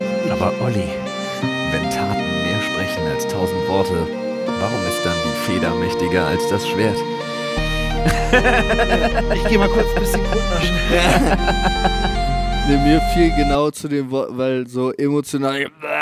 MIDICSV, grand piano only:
0, 0, Header, 1, 2, 480
1, 0, Start_track
1, 0, Key_signature, -2, "major"
1, 0, Tempo, 763359
1, 895, Time_signature, 4, 2, 24, 8
1, 8519, End_track
2, 0, Start_track
2, 0, Title_t, "Grand piano"
2, 0, Program_c, 0, 0
2, 0, Control_c, 0, 64, 127
2, 0, Note_on_c, 0, 53, 57
2, 0, Note_on_c, 0, 60, 37
2, 0, Note_on_c, 0, 65, 41
2, 0, Note_on_c, 0, 69, 40
2, 155, Note_off_c, 0, 60, 0
2, 394, Note_off_c, 0, 65, 0
2, 632, Note_off_c, 0, 69, 0
2, 872, Note_off_c, 0, 53, 0
2, 894, Note_on_c, 0, 48, 65
2, 904, Control_c, 0, 64, 0
2, 1016, Control_c, 0, 64, 127
2, 1133, Note_on_c, 0, 55, 36
2, 1371, Note_on_c, 0, 58, 39
2, 1605, Note_on_c, 0, 63, 45
2, 2065, Note_off_c, 0, 55, 0
2, 2305, Note_off_c, 0, 58, 0
2, 2543, Note_off_c, 0, 63, 0
2, 2787, Note_off_c, 0, 48, 0
2, 2817, Note_on_c, 0, 58, 55
2, 2820, Control_c, 0, 64, 0
2, 2937, Control_c, 0, 64, 127
2, 3055, Note_on_c, 0, 65, 36
2, 3289, Note_off_c, 0, 58, 0
2, 3298, Note_on_c, 0, 58, 42
2, 3534, Note_off_c, 0, 65, 0
2, 3544, Note_on_c, 0, 65, 47
2, 4242, Note_off_c, 0, 58, 0
2, 4486, Note_off_c, 0, 65, 0
2, 4757, Note_on_c, 0, 51, 51
2, 4759, Control_c, 0, 64, 0
2, 4863, Control_c, 0, 64, 127
2, 4993, Note_on_c, 0, 58, 33
2, 5244, Note_on_c, 0, 67, 41
2, 5471, Note_off_c, 0, 58, 0
2, 5481, Note_on_c, 0, 58, 45
2, 6174, Note_off_c, 0, 67, 0
2, 6412, Note_off_c, 0, 58, 0
2, 6652, Note_off_c, 0, 51, 0
2, 6679, Note_on_c, 0, 53, 59
2, 6683, Control_c, 0, 64, 0
2, 6785, Control_c, 0, 64, 127
2, 6919, Note_on_c, 0, 60, 33
2, 7153, Note_on_c, 0, 65, 40
2, 7390, Note_on_c, 0, 69, 47
2, 7845, Note_off_c, 0, 60, 0
2, 8080, Note_off_c, 0, 65, 0
2, 8317, Note_off_c, 0, 69, 0
2, 8519, Note_off_c, 0, 53, 0
2, 8519, End_track
0, 0, End_of_file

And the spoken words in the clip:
auch nicht. Aber Olli, wenn Taten mehr sprechen als tausend Worte, warum ist dann die Feder mächtiger als das Schwert? ich gehe mal kurz ein bisschen Kot naschen. Nee, mir fiel genau zu dem Wort, weil so emotional äh,